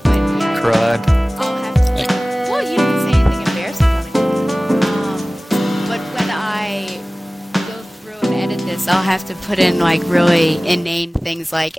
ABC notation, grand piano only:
X:1
M:4/4
L:1/16
Q:"Swing 16ths" 1/4=88
K:C
V:1 name="Grand piano" clef=bass
[C,,D,E,G,B]12- [C,,D,E,G,B]3 z | [C,E,G,B,]8 [G,,D,F,A,C]3 [G,,D,F,A,C]4 z | [C,,D,E,G,B,]12- [C,,D,E,G,B,]3 z | [C,E,G,B,]8 [G,,D,F,A,C]3 [G,,D,F,A,C]4 z |]